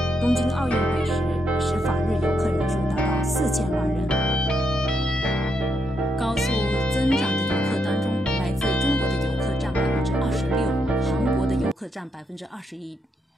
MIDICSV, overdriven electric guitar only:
0, 0, Header, 1, 2, 480
1, 0, Start_track
1, 0, Tempo, 753769
1, 2616, Time_signature, 12, 3, 24, 8
1, 7460, End_track
2, 0, Start_track
2, 0, Title_t, "Overdriven electric guitar"
2, 0, Program_c, 0, 29
2, 0, Note_on_c, 0, 75, 98
2, 675, Note_off_c, 0, 75, 0
2, 2623, Note_on_c, 0, 79, 97
2, 2843, Note_off_c, 0, 79, 0
2, 2869, Note_on_c, 0, 75, 82
2, 3086, Note_off_c, 0, 75, 0
2, 3112, Note_on_c, 0, 76, 81
2, 4038, Note_off_c, 0, 76, 0
2, 4060, Note_on_c, 0, 72, 86
2, 4528, Note_off_c, 0, 72, 0
2, 4536, Note_on_c, 0, 72, 83
2, 5261, Note_off_c, 0, 72, 0
2, 5263, Note_on_c, 0, 70, 77
2, 5327, Note_off_c, 0, 70, 0
2, 5492, Note_on_c, 0, 72, 73
2, 6187, Note_off_c, 0, 72, 0
2, 7460, End_track
0, 0, End_of_file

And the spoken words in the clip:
东京奥运会时，使访日游客人数达到四千万人。高速增长的游客当中，来自中国的游客占百分之二十六，韩国的游客占百分之二十一，